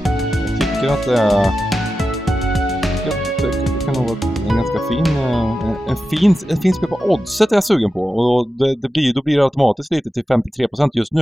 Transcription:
<<
  \new Staff \with { instrumentName = "Synth bell" } { \time 4/4 \key cis \minor \tempo 4 = 108 r1 | r1 | b''8 cis'''8. r16 b''16 r8. cis'''16 r4 r16 | b''8 cis'''8. r16 b''16 r8. cis'''16 r16 b''16 r16 dis'''16 r16 | }
  \new Staff \with { instrumentName = "Analog synth lead" } { \time 4/4 \key cis \minor fis''4 e''8 cis''8 a''4 fis''8 e''8 | fis''4 dis''8 cis''4. r4 | b'8 cis''8 cis''8 gis'2 r8 | b'8 cis''8 dis''4 dis''4. r8 | }
  \new Staff \with { instrumentName = "Tine electric piano" } { \time 4/4 \key cis \minor <cis' e' a'>4 r2 r8 <cis' e' a'>8 | <cis' fis' a'>4 r4 <cis' e' gis'>4 r8 <cis' e' gis'>8 | <cis' e' gis'>8 <cis' e' gis'>4 r2 <cis' e' gis'>8 | <b dis' fis'>8 <b dis' fis'>4 r2 <b dis' gis'>8 | }
  \new Staff \with { instrumentName = "String machine" } { \time 4/4 \key cis \minor <a cis' e'>1 | <fis cis' a'>2 <cis gis e'>2 | <cis gis e'>1 | <fis b dis'>1 | }
  \new Staff \with { instrumentName = "Upright bass" } { \clef bass \time 4/4 \key cis \minor a,,16 a,,16 r16 a,,16 a,,16 r16 a,,16 r8 a,,16 r16 a,16 a,,16 r16 a,,16 r16 | fis,,16 fis,,16 r16 fis,,16 fis,,16 r16 fis,,16 r16 cis,16 cis,16 r16 cis16 cis,16 r16 dis,16 r16 | cis,16 cis,16 r16 cis,16 cis,16 r16 cis,16 r8 cis,16 r16 cis16 cis,16 r16 cis,16 r16 | b,,16 b,,16 r16 b,,16 b,,16 r16 b,,16 r8 b,,16 r16 b,16 b,,16 r16 b,,16 r16 | }
  \new DrumStaff \with { instrumentName = "Drums" } \drummode { \time 4/4 <hh bd>16 hh16 <hh bd>16 hh16 <hh sn>16 hh16 hho16 hh16 hh16 hh16 <hh bd>16 hh16 <hh sn>16 hh16 <hh bd>16 hh16 | <hh bd>16 hh16 <hh bd>16 hh16 <hh sn>16 hh16 hh16 hh16 <hh bd>16 hh16 <hh bd>16 hh16 <hh tommh>16 hh16 <hh toml>16 <hh tomfh>16 | bd4 sn4 bd8 bd8 sn4 | bd4 r4 r8 bd8 r4 | }
>>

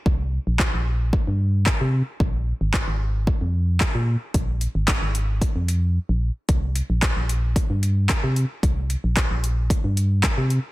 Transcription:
<<
  \new Staff \with { instrumentName = "FM bass" } { \clef bass \time 4/4 \key bes \mixolydian \tempo 4 = 112 c,8. bes,,8 bes,,4 g,4 c8 r16 | bes,,8. aes,,8 aes,,4 f,4 bes,8 r16 | bes,,8. aes,,8 aes,,4 f,4 bes,,8 r16 | c,8. bes,,8 bes,,4 g,4 c8 r16 |
c,8. bes,,8 bes,,4 g,4 c8 r16 | }
  \new DrumStaff \with { instrumentName = "Drums" } \drummode { \time 4/4 bd4 <hc bd>4 bd4 <hc bd>4 | bd4 <hc bd>4 bd4 <hc bd>4 | <hh bd>8 hh8 <hc hh bd>8 hh8 <hh bd>8 hh8 r4 | <hh bd>8 hh8 <hc hh bd>8 hh8 <hh bd>8 hh8 <hc hh bd>8 hh8 |
<hh bd>8 hh8 <hc hh bd>8 hh8 <hh bd>8 hh8 <hc hh bd>8 hh8 | }
>>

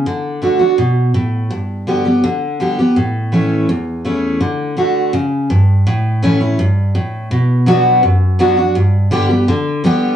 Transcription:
\new Staff \with { instrumentName = "Steel-string acoustic guitar" } { \time 4/4 \key d \major \tempo 4 = 165 << { r4 <d a d' fis'>8 <d' fis'>8 r2 | r4 <d g b g'>8 <b g'>8 r4 <d g b g'>8 <b g'>8 | r4 <e a cis' e'>4 r4 <e a cis' e'>4 | r4 <d a d' fis'>4 r2 |
r4 <e a cis' e'>8 <cis' e'>8 r2 | r4 <fis b d' fis'>4 r4 <fis b d' fis'>8 <d' fis'>8 | r4 <d g b g'>8 <b g'>8 r4 <d g b g'>4 | } \\ { d2 b,4 a,4 | g,2 d2 | a,2 e,2 | d2 cis4 g,4 |
a,2 g,4 a,4 | b,2 fis,2 | g,2 d2 | } >> }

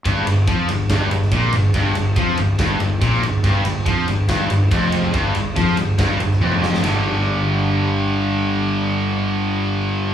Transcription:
<<
  \new Staff \with { instrumentName = "Distorted electric guitar" } { \clef bass \time 4/4 \key f \lydian \tempo 4 = 142 g,8 g,8 f8 g,8 g,8 g,8 bes,8 g,8 | g,8 g,8 f8 g,8 g,8 g,8 bes,8 g,8 | g,8 g,8 f8 g,8 g,8 g,8 f,4 | g,8 g,8 f8 g,8 g,8 g,8 f,4 |
<g, d g>1~ | <g, d g>1 | }
  \new Staff \with { instrumentName = "Distorted electric guitar" } { \clef bass \time 4/4 \key f \lydian g,8 g,8 f8 g,8 g,8 g,8 bes,8 g,8 | g,8 g,8 f8 g,8 g,8 g,8 bes,8 g,8 | g,8 g,8 f8 g,8 g,8 g,8 f,4 | g,8 g,8 f8 g,8 g,8 g,8 f,4 |
<g, d g>1~ | <g, d g>1 | }
  \new Staff \with { instrumentName = "Overdriven electric guitar" } { \clef bass \time 4/4 \key f \lydian g,8 g,8 f8 g,8 g,8 g,8 bes,8 g,8 | g,8 g,8 f8 g,8 g,8 g,8 bes,8 g,8 | g,8 g,8 f8 g,8 g,8 g,8 f,4 | g,8 g,8 f8 g,8 g,8 g,8 f,4 |
<g, d g>1~ | <g, d g>1 | }
  \new Staff \with { instrumentName = "Fingered electric bass" } { \clef bass \time 4/4 \key f \lydian g,,8 g,,8 f,8 g,,8 g,,8 g,,8 bes,,8 g,,8 | g,,8 g,,8 f,8 g,,8 g,,8 g,,8 bes,,8 g,,8 | g,,8 g,,8 f,8 g,,8 g,,8 g,,8 f,,4 | g,,8 g,,8 f,8 g,,8 g,,8 g,,8 f,,4 |
g,,1~ | g,,1 | }
  \new DrumStaff \with { instrumentName = "Drums" } \drummode { \time 4/4 <bd cymr>8 cymr8 <bd cymr>8 cymr8 <bd cymr sn>8 cymr16 sn16 <bd cymr>8 cymr8 | <bd cymr>8 cymr8 <bd cymr>8 cymr8 <bd cymr sn>8 cymr8 <bd cymr>8 cymr8 | <bd cymr>8 cymr8 <bd cymr>8 cymr8 <bd cymr sn>8 cymr8 <bd cymr>8 cymr8 | <bd cymr>8 cymr8 <bd cymr>8 cymr8 <bd cymr sn>8 cymr16 sn16 tommh16 toml16 sn16 sn16 |
<rb sn>4 r4 r4 r4 | r4 r4 r4 r4 | }
>>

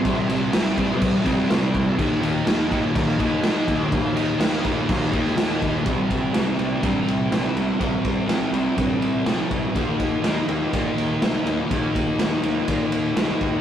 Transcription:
<<
  \new Staff \with { instrumentName = "Distorted electric guitar" } { \time 4/4 \key c \minor \tempo 4 = 123 <c g c'>8 <g c'>8 <c g c'>8 <g c'>4 <g c'>8 <c g c'>4 | <ees bes ees'>8 <bes ees'>8 <ees bes ees'>8 <bes ees'>4 <bes ees'>8 <ees bes ees'>4 | <ees bes ees'>8 <bes ees'>8 <ees bes ees'>8 <bes ees'>4 <bes ees'>8 <ees bes ees'>4 | <c g c'>4 <c g c'>8 <g c'>8 <c g c'>4 <c g c'>4 |
<c g c'>4 <c g c'>8 <g c'>8 <c g c'>4 <c g c'>4 | <ees bes ees'>4 <ees bes ees'>8 <bes ees'>8 <ees bes ees'>4 <ees bes ees'>4 | <ees bes ees'>4 <ees bes ees'>8 <bes ees'>8 <ees bes ees'>4 <ees bes ees'>4 | }
  \new Staff \with { instrumentName = "Picked electric bass" } { \clef bass \time 4/4 \key c \minor c,4 c,8 c,8 c,8 c,8 c,8 c,8 | ees,4 ees,8 ees,8 ees,8 ees,8 ees,8 ees,8 | ees,4 ees,8 ees,8 ees,8 ees,8 ees,8 ees,8 | c,8 c,8 c,8 c,8 g,8 c,8 bes,,8 c,8 |
c,8 c,8 c,8 c,8 g,8 c,8 bes,,8 c,8 | ees,8 ees,8 ees,8 ees,8 bes,8 ees,8 c,8 ees,8 | ees,8 ees,8 ees,8 ees,8 bes,8 ees,8 c,8 ees,8 | }
  \new DrumStaff \with { instrumentName = "Drums" } \drummode { \time 4/4 <cymc bd>8 cymc8 <cymc sn>8 <cymc bd>8 <cymc bd>8 <cymc bd sn>16 sn16 <cymc sn>8 <cymc bd>8 | <cymc bd>8 cymc8 <cymc sn>8 <cymc bd>8 <cymc bd>8 <cymc bd>8 <cymc sn>8 <cymc bd>8 | <cymc bd>8 cymc8 <cymc sn>8 <cymc bd>8 <cymc bd>8 <cymc bd>16 sn16 <cymc sn>8 <cymc bd>8 | <bd cymr>8 <bd cymr>8 <cymr sn>8 cymr8 <bd cymr>8 cymr8 <cymr sn>8 cymr8 |
<bd cymr>8 <bd cymr>8 <cymr sn>8 cymr8 <bd cymr>8 cymr8 <cymr sn>8 <bd cymr>8 | <bd cymr>8 <bd cymr>8 <cymr sn>8 cymr8 <bd cymr>8 cymr8 <cymr sn>8 cymr8 | <bd cymr>8 <bd cymr>8 <cymr sn>8 cymr8 <bd cymr>8 cymr8 <cymr sn>8 <bd cymr>8 | }
>>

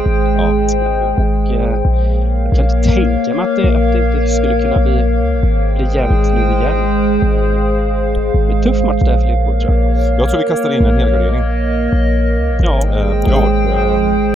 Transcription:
<<
  \new Staff \with { instrumentName = "Ambient pad" } { \time 4/4 \key bes \dorian \tempo 4 = 134 << { g''1 | f''1~ | f''1 | g''1 |
f''1~ | f''1 | ees''1 | g''1 | } \\ { <aes aes' c''>1 | <bes bes' des''>1~ | <bes bes' des''>1 | <aes aes' c''>1~ |
<aes aes' c''>1 | <bes bes' des''>1~ | <bes bes' des''>1 | <aes aes' c''>1 | } >> }
  \new Staff \with { instrumentName = "808-style bass" } { \clef bass \time 4/4 \key bes \dorian aes,,2~ aes,,8 aes,,4. | bes,,4. bes,,4. r4 | bes,,2~ bes,,8 bes,,4 des,16 bes,,16 | aes,,4. aes,,2~ aes,,8 |
aes,,2~ aes,,8 aes,,4. | bes,,4. bes,,4. r4 | bes,,2~ bes,,8 bes,,4 des,16 bes,,16 | aes,,4. aes,,2~ aes,,8 | }
>>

